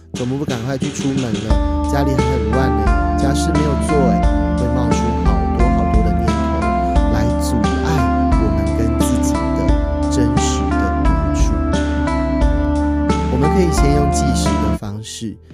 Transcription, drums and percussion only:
0.14 snare
0.48 snare
0.82 snare
0.99 snare
1.16 snare
1.33 snare
1.50 kick, closed hi-hat
1.84 closed hi-hat
2.18 snare, closed hi-hat, tambourine
2.53 closed hi-hat
2.87 kick, closed hi-hat
3.21 closed hi-hat
3.55 snare, closed hi-hat, tambourine
3.89 closed hi-hat
4.23 kick, closed hi-hat
4.57 closed hi-hat
4.91 snare, closed hi-hat, tambourine
5.26 kick, closed hi-hat
5.59 kick, closed hi-hat
5.94 kick, closed hi-hat
6.28 snare, closed hi-hat, tambourine
6.62 closed hi-hat
6.96 kick, closed hi-hat
7.30 closed hi-hat
7.64 snare, closed hi-hat, tambourine
7.99 closed hi-hat
8.32 kick, closed hi-hat
8.66 closed hi-hat
9.00 snare, closed hi-hat, tambourine
9.34 closed hi-hat
9.68 kick, closed hi-hat
10.02 closed hi-hat
10.36 snare, closed hi-hat, tambourine
10.71 closed hi-hat
11.05 kick, closed hi-hat
11.39 kick, closed hi-hat
11.73 snare, closed hi-hat, tambourine
12.08 closed hi-hat
12.41 kick, closed hi-hat
12.75 closed hi-hat
13.10 snare, closed hi-hat, tambourine
13.44 closed hi-hat
13.78 kick, closed hi-hat
14.12 closed hi-hat
14.46 snare, closed hi-hat, tambourine

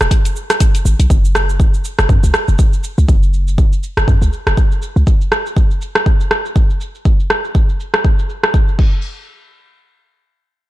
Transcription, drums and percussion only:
0.01 cross-stick, cabasa
0.11 kick, closed hi-hat, cabasa
0.25 closed hi-hat, cabasa
0.36 cabasa
0.50 cross-stick, closed hi-hat, cabasa
0.60 kick, closed hi-hat, cabasa
0.75 closed hi-hat, cabasa
0.86 cabasa
1.00 closed hi-hat, cabasa
1.10 kick, cabasa
1.25 cabasa
1.35 cross-stick, cabasa
1.49 cabasa
1.60 kick, cabasa
1.74 cabasa
1.85 cabasa
1.99 cross-stick, cabasa
2.09 kick, cabasa
2.24 cabasa
2.34 cross-stick, cabasa
2.48 cabasa
2.59 kick, cabasa
2.73 cabasa
2.84 cabasa
2.98 cabasa
3.09 kick, cabasa
3.23 cabasa
3.34 cabasa
3.48 cabasa
3.58 kick, cabasa
3.73 cabasa
3.83 cabasa
3.97 cross-stick, cabasa
4.08 kick, cabasa
4.22 cabasa
4.33 cabasa
4.47 cross-stick, cabasa
4.57 kick, cabasa
4.72 cabasa
4.82 cabasa
4.97 cabasa
5.07 kick, cabasa
5.21 cabasa
5.32 cross-stick, cabasa
5.46 cabasa
5.57 kick, cabasa
5.71 cabasa
5.82 cabasa
5.95 cross-stick, cabasa
6.06 kick, cabasa
6.21 cabasa
6.31 cross-stick, cabasa
6.45 cabasa
6.56 kick, cabasa
6.70 cabasa
6.81 cabasa
6.95 cabasa
7.05 kick, cabasa
7.20 cabasa
7.30 cross-stick, cabasa
7.45 cabasa
7.55 kick, cabasa
7.69 cabasa
7.80 cabasa
7.94 cross-stick, cabasa
8.04 kick, cabasa
8.19 cabasa
8.29 cabasa
8.43 cross-stick, cabasa
8.54 kick, cabasa
8.68 cabasa
8.79 kick, crash

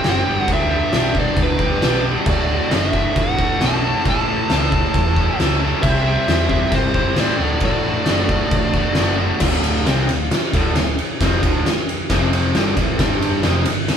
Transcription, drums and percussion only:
0.04 snare, crash
0.48 kick, crash
0.93 snare, crash
1.15 kick
1.37 kick, crash
1.59 kick
1.82 snare, crash
2.26 kick, crash
2.71 snare, crash
2.93 kick
3.16 kick, crash
3.39 kick
3.61 snare, crash
4.05 kick, crash
4.50 snare, crash
4.72 kick
4.94 kick, crash
5.16 kick
5.40 snare, crash
5.83 kick, crash
6.28 snare, crash
6.50 kick
6.72 kick, crash
6.94 kick
7.16 snare, crash
7.60 kick, crash
8.06 snare, crash
8.29 kick
8.51 kick, crash
8.74 kick
8.95 snare, crash
9.40 kick, snare, crash
9.64 ride
9.87 snare, ride
10.09 ride
10.31 snare, ride
10.54 kick, ride
10.75 snare, ride
10.99 ride
11.21 kick, snare, ride
11.43 kick, ride
11.66 snare, ride
11.89 ride
12.10 kick, snare, ride
12.33 ride
12.55 snare, ride
12.77 kick, ride
12.99 kick, snare, ride
13.22 ride
13.43 snare, ride
13.65 ride
13.88 snare, ride

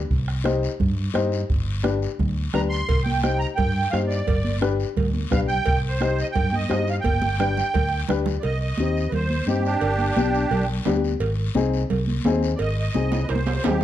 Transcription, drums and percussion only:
0.10 bombo low, long guiro
0.28 bombo rim
0.45 bombo rim, high conga, short guiro
0.63 short guiro
0.80 bombo low, high conga, low conga, long guiro
1.14 bombo rim, high conga, short guiro
1.32 short guiro
1.49 bombo low, high conga, long guiro
1.84 bombo rim, high conga, short guiro
2.02 short guiro
2.19 bombo low, high conga, low conga, long guiro
2.54 bombo rim, high conga, low conga, short guiro
2.72 short guiro
2.89 bombo low, cowbell, high conga, long guiro
3.06 high conga
3.23 bombo rim, high conga, short guiro
3.41 short guiro
3.58 bombo low, cowbell, high conga, low conga, long guiro
3.93 bombo rim, high conga, short guiro
4.11 short guiro
4.27 bombo low, cowbell, high conga, low conga, long guiro
4.44 high conga
4.62 bombo rim, high conga, short guiro
4.80 short guiro
4.97 bombo low, cowbell, high conga, low conga, long guiro
5.14 high conga
5.31 bombo low, bombo rim, high conga, low conga, short guiro
5.49 short guiro
5.66 bombo low, cowbell, high conga, long guiro
6.01 bombo rim, high conga, short guiro
6.19 short guiro
6.35 bombo low, cowbell, high conga, low conga, long guiro
6.53 high conga
6.69 bombo rim, high conga, low timbale, short guiro
6.88 short guiro
7.04 bombo low, cowbell, high conga, long guiro
7.22 high conga
7.40 bombo rim, low conga, short guiro
7.57 low conga, short guiro
7.74 bombo low, cowbell, low conga, long guiro
8.09 bombo rim, low conga, short guiro
8.26 low conga, short guiro
8.43 cowbell, high conga, long guiro
8.78 high conga, short guiro
8.97 short guiro
9.12 cowbell, high conga, low conga, long guiro
9.30 high conga
9.47 high conga, short guiro
9.65 short guiro
9.81 cowbell, high conga, long guiro
9.98 high conga
10.17 high conga, short guiro
10.35 short guiro
10.51 cowbell, high conga, low conga, long guiro
10.85 high conga, low conga, low timbale, short guiro
11.04 short guiro
11.20 cowbell, high conga, long guiro
11.55 high conga, short guiro
11.74 short guiro
11.90 cowbell, high conga, low conga, long guiro
12.07 high conga
12.25 high conga, low timbale, short guiro
12.43 short guiro
12.59 cowbell, high conga, long guiro
12.94 high conga, short guiro
13.12 high conga, high timbale, short guiro
13.29 cowbell, high timbale, long guiro
13.35 high conga
13.46 high conga, low timbale
13.64 low timbale, short guiro
13.70 low conga

